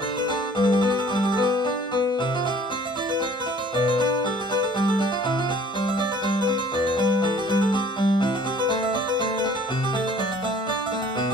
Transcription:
0.01 D3 C5
0.17 B4
0.28 C4 D4 A4
0.55 G2 G4
0.64 A4
0.72 G4
0.81 B3 A4
0.90 G4
0.99 A4
1.08 G3 G4
1.15 A4
1.23 G4
1.32 A4
1.37 B3
1.42 G4
1.65 D4
1.92 B3
2.19 C3 E4
2.35 F4
2.45 E4 G4
2.70 C4 C5
2.85 E5
2.96 E4 D5
3.09 B4
3.20 C4 C5
3.40 B4
3.46 E4
3.58 C5
3.73 B2 D5
3.88 C5
3.98 D4 B4
4.24 G3 A4
4.40 G4
4.50 D4 B4
4.63 A4
4.74 G3 G4
4.88 A4
4.99 D4 G4
5.12 F4
5.24 C3 E4
5.39 F4
5.49 C4 G4
5.74 G3 C5
5.88 E5
5.97 C4 D5
6.12 B4
6.22 G3 C5
6.41 B4
6.47 C4
6.58 C5
6.72 E2 D5
6.87 C5
6.97 G3 B4
7.22 E3 A4
7.38 G4
7.48 G3 B4
7.61 A4
7.72 C4 G4
7.97 G3
8.21 C3 E4
8.35 F#4
8.45 C4 G4
8.59 B4
8.69 A3 C5
8.83 E5
8.93 C4 D5
9.08 B4
9.19 A3 C5
9.38 B4
9.44 C4
9.55 A4
9.69 C3 F#4
9.83 G4
9.93 A3 A4
10.07 C5
10.18 F#3 D5
10.32 F#5
10.43 A3 E5
10.67 D4 D5
10.86 E5
10.92 A3
11.02 F#5
11.16 B2 F#4

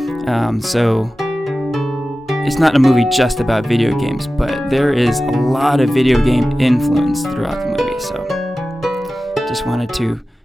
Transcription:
Already playing: F#4
0.08 E3
0.64 F#3
1.19 E3 G4
1.46 D3
1.74 C#3 A4
2.28 D3 G4
2.55 E3
2.84 F#3 F#4
3.37 E3
3.64 D3
3.91 C#3
4.19 D3
4.48 E3 C#4
4.77 F#3
5.06 D3 F#4
5.33 C#3
5.61 D3
5.88 E3
6.14 D3 A4
6.42 C#3
6.69 D3
6.96 E3
7.24 F#3
7.51 G3
7.78 A3 B4
8.03 G3
8.29 F#3 C#5
8.57 E3
8.83 F#3 B4
9.09 G3
9.36 A3 A4
9.89 F#3

